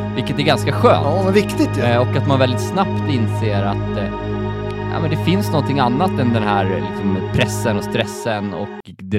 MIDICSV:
0, 0, Header, 1, 4, 480
1, 0, Start_track
1, 0, Tempo, 500000
1, 8453, End_track
2, 0, Start_track
2, 0, Title_t, "Ambient pad"
2, 0, Program_c, 0, 92
2, 0, Note_on_c, 0, 56, 57
2, 0, Note_on_c, 0, 66, 62
2, 0, Note_on_c, 0, 68, 69
2, 0, Note_on_c, 0, 75, 79
2, 0, Note_on_c, 0, 82, 82
2, 7836, Note_off_c, 0, 75, 0
2, 8453, Note_off_c, 0, 56, 0
2, 8453, Note_off_c, 0, 66, 0
2, 8453, Note_off_c, 0, 68, 0
2, 8453, Note_off_c, 0, 82, 0
2, 8453, End_track
3, 0, Start_track
3, 0, Title_t, "Synth drone"
3, 0, Program_c, 1, 95
3, 7841, Note_on_c, 1, 56, 66
3, 7847, Note_on_c, 1, 68, 65
3, 8453, Note_off_c, 1, 56, 0
3, 8453, Note_off_c, 1, 68, 0
3, 8453, End_track
4, 0, Start_track
4, 0, Title_t, "Double bass section"
4, 0, Program_c, 2, 48
4, 0, Note_on_c, 2, 32, 74
4, 7780, Note_off_c, 2, 32, 0
4, 7832, Note_on_c, 2, 32, 61
4, 8453, Note_off_c, 2, 32, 0
4, 8453, End_track
0, 0, End_of_file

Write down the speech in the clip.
Vilket är ganska skönt. Ja, men viktigt ju. Eh, och att man väldigt snabbt inser att eh, ja, men det finns någonting annat än den här liksom, pressen och stressen och det